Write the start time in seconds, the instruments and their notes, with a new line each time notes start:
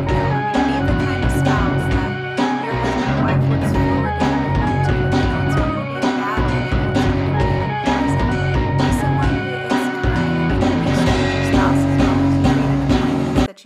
0.07 picked electric bass F#1, distorted electric guitar F#2 C#3 F#3, transistor combo organ A#4, kick, crash
0.31 transistor combo organ G#4, muted picked electric bass stroke, muted distorted electric guitar stroke
0.54 picked electric bass C#2, distorted electric guitar C#3 G#3 C#4, snare, crash
0.77 picked electric bass F#1, distorted electric guitar F#2 C#3, transistor combo organ F#4
0.88 picked electric bass E2, distorted electric guitar E3 B3, kick
0.99 picked electric bass F#1, distorted electric guitar F#2 C#3, crash
1.22 picked electric bass B1, distorted electric guitar B2 F#3, transistor combo organ F#4, kick
1.34 picked electric bass F#1, distorted electric guitar F#2 C#3
1.45 snare, crash
1.57 picked electric bass E2, distorted electric guitar E3 B3, kick
1.68 picked electric bass F#1, distorted electric guitar F#2 C#3, transistor combo organ F#4
1.80 picked electric bass F#1, distorted electric guitar F#2 C#3
1.89 picked electric bass C#2, distorted electric guitar C#3 G#3, kick, crash
2.14 transistor combo organ F#4
2.37 transistor combo organ G#4, snare, crash
2.63 transistor combo organ A#4
2.70 picked electric bass B1, distorted electric guitar B2 F#3 B3
2.83 snare
2.94 muted distorted electric guitar stroke, muted picked electric bass stroke, snare
3.05 picked electric bass C#2, distorted electric guitar C#3 G#3
3.17 picked electric bass F#1, distorted electric guitar F#2 C#3, high tom
3.28 picked electric bass F#1, distorted electric guitar F#2 C#3, mid tom
3.40 picked electric bass F#1, distorted electric guitar F#2 C#3 F#3
3.50 floor tom
3.61 distorted electric guitar F#2 C#3, floor tom
3.65 picked electric bass F#1
3.74 picked electric bass F#1, distorted electric guitar F#2 C#3 F#3, transistor combo organ A#4, kick, crash
3.98 muted distorted electric guitar stroke
4.05 transistor combo organ G#4
4.19 picked electric bass C#2, distorted electric guitar C#3 G#3 C#4, snare, crash
4.30 transistor combo organ A#4
4.43 picked electric bass F#1, distorted electric guitar F#2 C#3
4.55 picked electric bass E2, distorted electric guitar E3 B3, kick
4.61 transistor combo organ G#4
4.67 picked electric bass F#1, distorted electric guitar F#2 C#3, crash
4.85 distorted electric guitar B2, transistor combo organ F#4
4.89 picked electric bass B1, distorted electric guitar F#3, kick
5.00 picked electric bass F#1, distorted electric guitar F#2 C#3
5.12 snare, crash
5.22 picked electric bass E2, distorted electric guitar E3 B3, kick
5.35 picked electric bass F#1, distorted electric guitar F#2 C#3
5.46 picked electric bass F#1, distorted electric guitar F#2 C#3
5.52 transistor combo organ D#4
5.57 picked electric bass C#2, distorted electric guitar C#3 G#3, kick, crash
5.77 transistor combo organ C#4
5.95 transistor combo organ F#4
6.02 snare, crash
6.37 picked electric bass B1, distorted electric guitar B2 F#3 B3, kick
6.48 crash
6.59 muted distorted electric guitar stroke
6.72 picked electric bass C#2, distorted electric guitar C#3 G#3, kick
6.82 picked electric bass F#1, distorted electric guitar F#2 C#3
6.94 picked electric bass F#1, distorted electric guitar F#2 C#3, snare, crash
7.03 picked electric bass F#1, distorted electric guitar F#2 C#3 F#3, kick
7.27 picked electric bass F#1, distorted electric guitar F#2 C#3
7.34 transistor combo organ G#4 A#4
7.39 picked electric bass F#1, distorted electric guitar F#2 C#3 F#3, kick, crash
7.61 transistor combo organ A#4, muted distorted electric guitar stroke
7.69 transistor combo organ G#4
7.84 picked electric bass C#2, distorted electric guitar C#3 G#3 C#4, snare, crash
7.99 transistor combo organ A#4
8.06 picked electric bass F#1, distorted electric guitar F#2 C#3
8.18 picked electric bass E2, distorted electric guitar E3 B3, kick
8.28 picked electric bass F#1, distorted electric guitar F#2 C#3, transistor combo organ F#4, crash
8.54 picked electric bass B1, distorted electric guitar B2 F#3, transistor combo organ A#4, kick
8.65 picked electric bass F#1, distorted electric guitar F#2 C#3
8.78 snare, crash
8.88 picked electric bass E2, distorted electric guitar E3 B3, kick
8.99 picked electric bass F#1, distorted electric guitar F#2 C#3, transistor combo organ G#4
9.11 picked electric bass F#1, distorted electric guitar F#2 C#3
9.21 picked electric bass C#2, distorted electric guitar C#3 G#3, transistor combo organ F#4, kick, crash
9.70 snare, crash
10.04 picked electric bass B1, distorted electric guitar B2 F#3, kick
10.15 picked electric bass E2, distorted electric guitar E3 B3 E4, crash
10.50 picked electric bass F#1, distorted electric guitar F#2 C#3 F#3, kick
10.61 snare, crash
10.72 picked electric bass A1, distorted electric guitar A2 E3
10.83 picked electric bass F#1, distorted electric guitar F#2 C#3, snare
10.95 picked electric bass E1, distorted electric guitar E2 B2, snare
11.06 picked electric bass F#1, distorted electric guitar F#2 C#3, kick, snare, crash
11.11 distorted electric guitar F#3
11.53 picked electric bass F#1, kick, snare, open hi-hat
11.98 picked electric bass F#1, kick, snare, open hi-hat
12.44 picked electric bass A#1, kick, snare, open hi-hat
12.69 picked electric bass B1
12.89 picked electric bass D#2, distorted electric guitar F#2 C#3 F#3, kick, snare, open hi-hat
13.36 picked electric bass F#2, kick, snare, open hi-hat